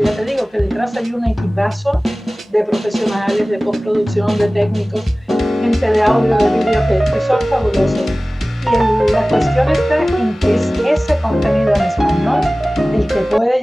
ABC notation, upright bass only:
X:1
M:4/4
L:1/8
Q:"Swing" 1/4=179
K:Bbm
V:1 name="Upright bass" clef=bass
G,, z6 z | z8 | z8 | z8 |
G,,2 _F,,2 D,,2 E,,2 | D,,2 B,,,2 A,,,2 G,,, z | F,,,2 B,,,2 C,,2 =A,,,2 | D,,2 E,,2 F,,2 G,,2 |
F,,2 E,,2 D,,2 F,,2 | E,,2 B,,,2 G,,, z A,,,2 |]